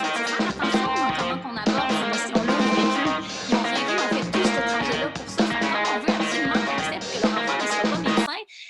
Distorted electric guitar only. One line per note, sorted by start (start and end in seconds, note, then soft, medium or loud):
0.03 0.15 D#3 medium
0.16 0.23 A#3 medium
0.27 0.35 A#3 medium
0.62 0.73 F3 loud
0.73 1.08 C4 loud
1.09 1.19 D#3 loud
1.20 1.28 F3 medium
1.78 1.88 C4 medium
1.90 2.01 D#3 medium
2.02 2.10 A#3 medium
2.13 2.22 A#3 medium
2.48 2.59 F3 loud
2.59 2.94 C4 loud
2.95 3.05 D#3 loud
3.06 3.15 D#3 medium
3.65 3.75 A#3 loud
3.76 3.87 C#3 medium
3.88 3.96 G#3 medium
3.99 4.08 G#3 medium
4.34 4.45 D#3 medium
4.45 4.80 A#3 loud
4.81 4.91 C#3 loud
4.92 5.00 D#3 medium
5.51 5.61 A#3 loud
5.62 5.73 C#3 medium
5.74 5.82 G#3 medium
5.85 5.94 G#3 medium
6.21 6.31 D#3 loud
6.31 6.66 A#3 loud
6.67 6.77 C#3 loud
6.78 6.87 D#3 medium
7.37 7.47 A#3 medium
7.48 7.59 C#3 medium
7.60 7.68 G#3 medium
7.71 7.80 G#3 medium
8.06 8.17 D#3 loud
8.17 8.26 A#3 loud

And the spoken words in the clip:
Fait qu'il faut faire attention dans comment on aborde ces notions-là avec eux. Ils ont rêvé, ils ont fait tout ce trajet-là pour ça. Fait quand on veut absolument qu'ils acceptent que leur enfant ne sera pas médecin,